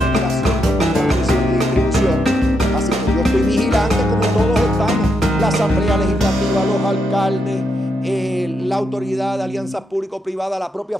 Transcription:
0.00 0.39 C3 loud
0.00 0.60 C3 medium
0.00 0.59 C5 medium
0.15 0.42 A3 medium
0.15 0.42 E4 medium
0.15 0.42 G4 medium
0.15 cross-stick medium
0.30 closed hi-hat medium
0.43 0.59 C3 medium
0.43 0.90 A3 medium
0.43 0.90 E4 medium
0.43 0.90 G4 medium
0.43 kick medium
0.43 cross-stick medium
0.63 1.25 G2 medium
0.63 0.77 G3 medium
0.63 kick medium
0.63 closed hi-hat medium
0.80 0.94 E3 medium
0.80 cross-stick medium
0.95 1.10 D3 medium
0.95 1.25 A3 medium
0.95 1.26 E4 medium
0.95 1.26 G4 medium
0.95 closed hi-hat medium
1.09 1.25 C3 medium
1.09 kick medium
1.09 cross-stick medium
1.29 1.84 C3 loud
1.29 1.91 C3 medium
1.29 1.73 A#3 soft
1.29 1.73 D#4 medium
1.29 1.73 G4 medium
1.29 kick medium
1.29 cross-stick medium
1.29 closed hi-hat medium
1.60 cross-stick medium
1.60 closed hi-hat soft
1.76 2.21 A#3 medium
1.76 2.21 D#4 medium
1.76 2.21 G4 medium
1.76 kick medium
1.94 2.56 G2 medium
1.94 2.22 C3 medium
1.94 kick medium
1.94 cross-stick medium
1.94 closed hi-hat medium
2.11 closed hi-hat soft
2.25 2.54 A#3 medium
2.25 2.54 C4 medium
2.25 2.54 D#4 medium
2.25 2.54 G4 medium
2.25 cross-stick medium
2.25 closed hi-hat soft
2.42 kick medium
2.42 closed hi-hat soft
2.59 3.22 C3 medium
2.59 3.15 G3 loud
2.59 2.90 A#3 medium
2.59 2.90 D#4 medium
2.59 2.91 G4 medium
2.59 kick medium
2.59 cross-stick medium
2.59 closed hi-hat medium
2.77 closed hi-hat soft
2.92 cross-stick medium
2.92 closed hi-hat soft
3.07 3.52 A#3 medium
3.07 3.52 D#4 medium
3.07 3.52 G4 medium
3.07 kick medium
3.25 3.87 G2 medium
3.25 3.67 C4 medium
3.25 kick medium
3.25 cross-stick medium
3.25 closed hi-hat medium
3.42 closed hi-hat soft
3.57 3.77 A#3 medium
3.57 3.77 D#4 medium
3.57 3.77 G4 medium
3.57 closed hi-hat soft
3.71 3.86 D#3 medium
3.71 kick medium
3.71 cross-stick medium
3.71 closed hi-hat soft
3.90 4.53 G#2 medium
3.90 4.46 G#2 medium
3.90 4.34 F#3 medium
3.90 4.35 C4 soft
3.90 4.35 D#4 medium
3.90 kick medium
3.90 cross-stick medium
3.90 closed hi-hat medium
4.22 cross-stick medium
4.22 closed hi-hat soft
4.38 4.83 F#3 medium
4.38 4.83 C4 medium
4.38 4.83 D#4 medium
4.38 kick medium
4.38 closed hi-hat soft
4.56 4.84 G#2 medium
4.56 5.19 D#3 medium
4.56 kick medium
4.56 cross-stick medium
4.56 closed hi-hat medium
4.73 closed hi-hat soft
4.88 5.08 F#3 medium
4.88 5.17 G#3 medium
4.88 5.08 C4 medium
4.88 5.08 D#4 medium
4.88 cross-stick medium
4.88 closed hi-hat soft
5.04 kick medium
5.04 closed hi-hat soft
5.22 5.85 G#2 medium
5.22 5.78 D#3 medium
5.22 5.53 F#3 medium
5.22 5.53 C4 medium
5.22 5.53 D#4 medium
5.22 kick medium
5.22 cross-stick medium
5.22 closed hi-hat medium
5.39 closed hi-hat soft
5.54 cross-stick medium
5.54 closed hi-hat medium
5.70 6.14 F#3 medium
5.70 6.15 C4 medium
5.70 6.15 D#4 medium
5.70 kick medium
5.88 6.18 D#3 medium
5.88 6.16 G#3 medium
5.88 kick medium
6.05 kick soft
6.19 9.74 C3 medium
6.19 9.71 C3 medium
6.19 9.76 G3 medium
6.19 kick medium
6.19 crash medium
6.23 9.78 A#3 medium
6.23 9.79 D#4 medium

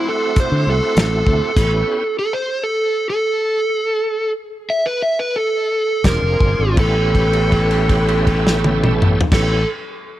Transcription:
0.00 1.52 A3 medium
0.00 1.52 C4 medium
0.00 1.53 E4 medium
0.00 1.53 F#4 medium
0.00 1.54 C5 medium
0.00 1.52 D5 medium
0.00 1.54 F#5 medium
0.00 1.54 C6 medium
0.09 0.37 A4 medium
0.36 0.67 C5 medium
0.36 kick loud
0.36 closed hi-hat medium
0.52 0.64 D3 medium
0.67 0.79 C2 medium
0.67 0.97 A4 medium
0.97 1.22 A1 loud
0.97 2.18 A4 medium
0.97 snare loud
0.97 closed hi-hat medium
1.27 1.39 D2 medium
1.27 kick medium
1.56 1.82 A1 loud
1.56 2.04 B3 medium
1.56 2.04 C#4 medium
1.56 2.04 E4 medium
1.56 2.04 G4 medium
1.56 2.04 B4 medium
1.56 2.04 C#5 medium
1.56 2.04 G5 medium
1.56 2.04 B5 medium
1.56 kick loud
1.56 closed hi-hat medium
1.56 crash medium
2.19 2.33 A4 medium
2.33 2.62 C5 medium
2.64 3.07 A4 medium
3.10 4.32 A4 loud
4.70 4.85 E5 loud
4.86 5.01 B4 medium
5.02 5.18 E5 loud
5.19 5.35 B4 medium
5.36 6.03 A4 loud
6.03 6.21 E1 medium
6.03 6.77 C4 medium
6.03 6.78 D4 medium
6.03 6.78 F4 medium
6.03 6.77 G#4 medium
6.03 6.76 A#4 medium
6.03 6.76 C5 medium
6.03 6.76 D5 medium
6.03 6.76 G#5 medium
6.03 6.76 C6 medium
6.03 kick medium
6.03 snare loud
6.03 closed hi-hat medium
6.22 6.39 F1 medium
6.40 6.57 G1 medium
6.40 kick medium
6.59 6.76 G#1 medium
6.77 9.19 A1 medium
6.77 9.19 B3 medium
6.77 9.19 C#4 medium
6.77 9.19 E4 medium
6.77 9.19 G4 medium
6.77 9.20 A4 medium
6.77 9.19 B4 medium
6.77 9.19 C#5 medium
6.77 9.19 G5 medium
6.77 kick loud
6.77 crash medium
7.15 kick medium
7.15 crash soft
7.33 crash soft
7.52 kick medium
7.52 crash soft
7.71 crash soft
7.89 kick medium
7.89 crash soft
8.08 crash medium
8.27 kick medium
8.27 crash soft
8.47 snare medium
8.64 high tom medium
8.84 mid tom medium
9.02 mid tom medium
9.21 floor tom loud
9.31 9.63 A1 medium
9.31 9.63 B3 medium
9.31 9.63 C#4 medium
9.31 9.63 E4 medium
9.31 9.63 G4 medium
9.31 9.66 A4 loud
9.31 9.63 B4 medium
9.31 9.63 C#5 medium
9.31 9.63 G5 medium
9.31 kick loud
9.31 snare loud
9.31 crash loud

